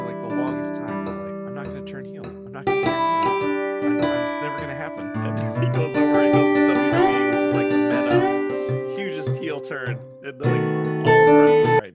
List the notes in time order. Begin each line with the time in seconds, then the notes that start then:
Already playing: E2 E3 G3 D4 E4
0.30 D4
0.47 E2
0.88 G3
1.06 E2
1.65 E2
2.24 E2
2.67 G4
2.83 E2 E4
3.26 G4
3.41 E2 D4
3.82 D4
3.99 E2 E4
4.58 E2
4.97 D4
5.14 A2
5.55 B2
5.74 C3 G4
5.94 D4
6.14 G4
6.33 C3 G4
6.55 D4
6.75 B3 G4
6.91 C3 G4
7.12 D4
7.33 G4
7.51 C3 G4
7.70 D4
7.91 B3 G4
8.10 C3 G4
8.50 C4
8.69 C3
9.27 C3
9.86 C3
10.43 B2 D#3 A3 B3 F#4
10.85 B3
11.05 B2 A4
11.27 D4
11.47 B3
11.64 B2 A4